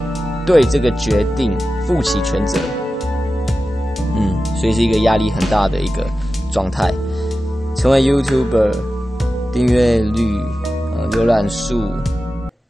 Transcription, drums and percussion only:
0.15 closed hi-hat
0.62 kick, closed hi-hat
1.11 kick, closed hi-hat
1.60 closed hi-hat
2.08 closed hi-hat
2.54 snare, closed hi-hat
3.01 closed hi-hat
3.48 kick, closed hi-hat
3.96 closed hi-hat
4.45 closed hi-hat
4.93 closed hi-hat
5.40 snare, closed hi-hat
5.87 closed hi-hat
6.34 closed hi-hat
6.82 kick, closed hi-hat
7.31 closed hi-hat
7.78 kick, closed hi-hat
8.27 finger snap, closed hi-hat
8.73 closed hi-hat
9.20 kick, closed hi-hat
9.68 kick, closed hi-hat
10.17 closed hi-hat
10.65 closed hi-hat
11.12 finger snap, closed hi-hat
11.58 closed hi-hat
12.06 kick, closed hi-hat

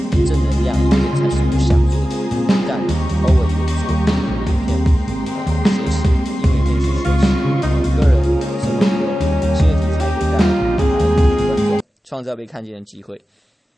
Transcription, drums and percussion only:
0.12 kick, closed hi-hat
0.34 closed hi-hat
0.52 closed hi-hat
0.74 closed hi-hat
0.91 snare, closed hi-hat
1.31 closed hi-hat
1.52 closed hi-hat
1.70 kick, closed hi-hat
1.92 closed hi-hat
2.11 closed hi-hat
2.31 closed hi-hat
2.49 snare, closed hi-hat
2.89 closed hi-hat
3.09 closed hi-hat
3.28 kick, closed hi-hat
3.49 closed hi-hat
3.68 closed hi-hat
3.89 closed hi-hat
4.07 snare, closed hi-hat
4.47 kick, closed hi-hat
4.68 closed hi-hat
4.86 kick, closed hi-hat
5.08 closed hi-hat
5.26 closed hi-hat
5.47 closed hi-hat
5.65 snare, closed hi-hat
5.87 closed hi-hat
6.04 kick, closed hi-hat
6.26 closed hi-hat
6.44 kick, closed hi-hat
6.66 closed hi-hat
6.84 closed hi-hat
7.05 closed hi-hat
7.23 snare, closed hi-hat
7.62 closed hi-hat
7.84 closed hi-hat
8.02 kick, closed hi-hat
8.23 closed hi-hat
8.41 closed hi-hat
8.63 closed hi-hat
8.81 snare, closed hi-hat
9.21 closed hi-hat
9.42 closed hi-hat
9.60 kick, closed hi-hat
9.82 closed hi-hat
10.00 closed hi-hat
10.21 closed hi-hat
10.39 snare, closed hi-hat
10.78 kick, closed hi-hat
11.00 closed hi-hat
11.18 kick, closed hi-hat
11.39 closed hi-hat
11.58 closed hi-hat

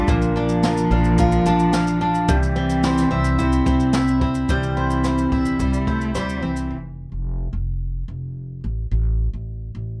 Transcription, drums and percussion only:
0.08 kick, shaker
0.22 shaker
0.49 shaker
0.63 snare, shaker
0.77 shaker
1.04 shaker
1.18 kick, shaker
1.32 shaker
1.46 shaker
1.59 shaker
1.73 snare, shaker
1.87 shaker
2.14 shaker
2.29 kick, shaker
2.43 shaker
2.70 shaker
2.83 snare, shaker
2.98 snare, shaker
3.24 shaker
3.39 kick, shaker
3.52 shaker
3.66 kick, shaker
3.80 shaker
3.93 snare, shaker
4.08 shaker
4.21 kick
4.35 shaker
4.49 kick, shaker
4.63 shaker
4.90 shaker
5.04 cross-stick, shaker
5.18 shaker
5.32 kick
5.45 shaker
5.60 kick, shaker
5.74 shaker
5.87 kick
6.01 shaker
6.15 cross-stick, shaker
6.29 shaker
6.56 shaker

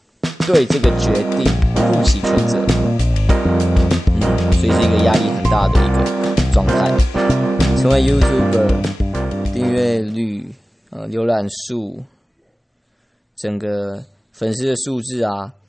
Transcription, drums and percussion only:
0.23 snare
0.40 snare
0.54 snare
0.70 snare
0.84 kick, hi-hat pedal, ride
1.15 hi-hat pedal, ride
1.32 ride
1.45 snare, hi-hat pedal, ride
1.62 kick
1.76 hi-hat pedal, ride
1.93 ride
2.07 kick, hi-hat pedal, ride
2.38 hi-hat pedal, ride
2.69 snare, hi-hat pedal, ride
2.99 hi-hat pedal, ride
3.16 ride
3.29 kick, hi-hat pedal, ride
3.60 hi-hat pedal, ride
3.76 kick, snare, ride
3.91 snare, hi-hat pedal, ride
4.07 kick
4.21 hi-hat pedal, ride
4.38 snare, ride
4.52 kick, hi-hat pedal, ride
4.70 snare
4.82 hi-hat pedal, ride
4.99 ride
5.13 snare, hi-hat pedal, ride
5.45 hi-hat pedal, ride
5.75 kick, hi-hat pedal, ride
6.06 hi-hat pedal, ride
6.23 snare, ride
6.37 snare, hi-hat pedal, ride
6.54 kick
6.69 hi-hat pedal, ride
6.86 ride
6.99 kick, hi-hat pedal, ride
7.17 snare
7.30 hi-hat pedal, ride
7.60 snare, hi-hat pedal, ride
7.90 hi-hat pedal, ride
8.08 ride
8.22 kick, hi-hat pedal, ride
8.53 hi-hat pedal, ride
8.69 kick, ride
8.84 snare, hi-hat pedal, ride
9.00 kick
9.15 hi-hat pedal, ride
9.31 ride
9.45 kick, hi-hat pedal, ride
9.63 snare
9.77 hi-hat pedal, ride
9.94 ride
10.08 snare, hi-hat pedal, ride
10.39 hi-hat pedal, ride

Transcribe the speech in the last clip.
对这个决定负起全责。嗯，所以是一个压力很大的一个状态。成为 YouTuber，订阅率、呃浏览数、整个粉丝的数字啊。